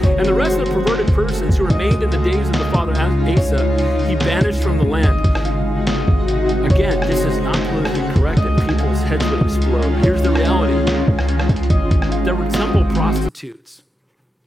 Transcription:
Already playing: G#3 F#4 D#5 F5
0.03 F#1 C#3 A3 C#5, kick, closed hi-hat
0.25 closed hi-hat
0.45 C5, closed hi-hat
0.66 closed hi-hat
0.87 snare, closed hi-hat
1.08 F#1, kick, closed hi-hat
1.28 closed hi-hat
1.49 F#1, kick
1.70 C#2 G#3 D#4 F4 D#5, kick, closed hi-hat
1.91 C#2, kick, closed hi-hat
2.12 F5, closed hi-hat
2.33 closed hi-hat
2.53 D#5, snare, closed hi-hat
2.74 C#2, kick, closed hi-hat
2.95 closed hi-hat
3.36 C#2 C#5, kick, closed hi-hat
3.58 closed hi-hat
3.78 D#5, closed hi-hat
3.99 open hi-hat
4.20 snare, closed hi-hat
4.41 C#2, kick, closed hi-hat
4.62 closed hi-hat
4.82 C#2, kick
5.03 G#1 C3 G#3 D#4 F#4 D#5, kick, closed hi-hat
5.24 G#1, kick, closed hi-hat
5.35 cross-stick
5.45 F5, closed hi-hat
5.87 D#5, snare, closed hi-hat
6.08 G#1, kick
6.28 closed hi-hat
6.49 closed hi-hat
6.70 F#1 C#3 A3 F#4 C#5, kick, closed hi-hat
6.91 closed hi-hat
7.02 cross-stick
7.12 C5, closed hi-hat
7.53 snare, closed hi-hat
7.85 cross-stick
7.95 closed hi-hat
8.16 F#1, kick, closed hi-hat
8.37 C#2 D#3 C#4 F4 D#5, kick, closed hi-hat
8.58 C#2, kick, closed hi-hat
8.69 cross-stick
8.78 F5, closed hi-hat
9.20 D#5, snare, closed hi-hat
9.41 C#2, kick
9.62 closed hi-hat
9.83 closed hi-hat
10.02 C#2 C#5, kick, closed hi-hat
10.24 closed hi-hat
10.35 cross-stick
10.45 D#5, closed hi-hat
10.87 snare, closed hi-hat
11.08 C#2, kick
11.19 cross-stick
11.28 closed hi-hat
11.39 cross-stick
11.49 C#2, kick, closed hi-hat
11.56 closed hi-hat
11.63 closed hi-hat
11.70 G#1 D#3 C4 F#4 D#5, kick, closed hi-hat
11.91 G#1, kick, closed hi-hat
12.02 cross-stick
12.11 F5, closed hi-hat
12.54 D#5, snare, closed hi-hat
12.75 G#1, kick
12.95 closed hi-hat
13.16 closed hi-hat

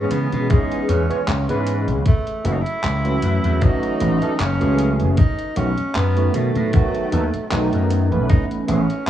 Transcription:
Already playing: E3 G#3 B3 C#4 G#4
0.11 C#3 B3, closed hi-hat
0.33 B2, closed hi-hat
0.50 E3 G#3 B3 C#4 D#4 G#4, kick, closed hi-hat
0.72 closed hi-hat
0.89 E2 C#4, closed hi-hat
1.09 E3 G#3 B3 C#4 C#5, muted slap bass stroke, closed hi-hat
1.28 C#2, clap, closed hi-hat
1.49 G#2 E3 G#3 B3 C#4 B4, closed hi-hat
1.67 closed hi-hat
1.88 C#2, closed hi-hat
2.06 A3, kick, closed hi-hat
2.27 closed hi-hat
2.44 F#1 E3 F#3 A3 C#4 E4 F#4, closed hi-hat
2.53 D#4
2.62 E4
2.66 closed hi-hat
2.84 C#2, clap, closed hi-hat
3.04 E3 F#3 A3 C#4 F#4, closed hi-hat
3.22 F#2, closed hi-hat
3.44 E2, closed hi-hat
3.61 E3 F#3 A3 C#4 D#4 F#4, kick, closed hi-hat
3.83 closed hi-hat
4.00 A1, closed hi-hat
4.21 E3 F#3 A3 C#4 A4, muted slap bass stroke, closed hi-hat
4.39 F#1 C#4, clap, closed hi-hat
4.60 C#2 E3 F#3 A3 C#4 G#4, closed hi-hat
4.78 closed hi-hat
4.99 F#1, closed hi-hat
5.17 D#4, kick, closed hi-hat
5.38 closed hi-hat
5.56 B1 D#3 F#3 A3 B3 C#4 F#4, closed hi-hat
5.77 closed hi-hat
5.95 F#2 B3, clap, closed hi-hat
6.16 D#3 F#3 A3 B3 F#4, closed hi-hat
6.34 B2 A3, closed hi-hat
6.55 A2, closed hi-hat
6.73 D#3 F#3 A3 B3 F#4, kick, closed hi-hat
6.95 closed hi-hat
7.12 D#2 D#3 F#3 A3 B3 A4, closed hi-hat
7.34 muted slap bass stroke, closed hi-hat
7.50 B1 D#3 F#3 A3 B3 D#4, clap, closed hi-hat
7.73 F#2, closed hi-hat
7.90 closed hi-hat
8.10 B1 E3 A3 B3 C#4 B4, closed hi-hat
8.29 D#4, kick, closed hi-hat
8.51 closed hi-hat
8.67 A1 E3 A3 B3 C#4 G#4, closed hi-hat
8.90 closed hi-hat

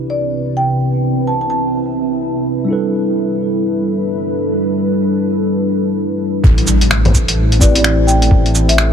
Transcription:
Already playing: C3 C4 D4 E4 G4 B4 D5
0.10 D5
0.57 G5
0.80 E5
1.27 A5
1.41 A5
1.50 A5
2.65 G3 D4 E4
2.69 G3 D4 A4 B4
6.44 A1 A3 E4 G4 A4 C5, kick, impact
6.58 closed hi-hat
6.67 cabasa
6.81 closed hi-hat
6.91 finger snap
7.05 closed hi-hat, low bongo
7.14 kick, cabasa
7.28 closed hi-hat
7.52 closed hi-hat
7.59 C4 E4 G4 B4 D5, kick, cabasa
7.71 C4 E4, closed hi-hat
7.77 G4 D5
7.84 finger snap
8.07 G5, cabasa
8.22 closed hi-hat
8.31 A1, kick
8.46 closed hi-hat
8.55 cabasa
8.69 E5, closed hi-hat
8.78 finger snap

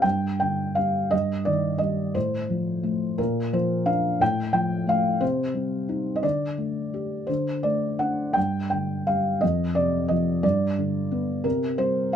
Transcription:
0.02 G2 G5
0.40 D3 G5
0.75 G3 F5
1.11 G2 D#5
1.45 D#3 D5
1.78 G3 D#5
2.15 A2 C5
2.50 F3
2.83 A3
3.18 A#2 A#4
3.53 F3 C5
3.86 D4 F5
4.20 A2 G5
4.53 F3 G5
4.87 A3 F5
5.21 C3 C5
5.55 G3
5.89 D#4
6.16 D#5
6.23 D3 D5
6.58 A3
6.94 G4
7.27 D3 C5
7.63 A3 D5
7.99 D4 F#5
8.33 G2 G5
8.70 D3 G5
9.07 G3 F5
9.41 F2 D#5
9.75 C3 D5
10.08 F3 D#5
10.43 G2 D5
10.79 D3
11.11 B3
11.44 C3 A#4
11.78 G3 C5

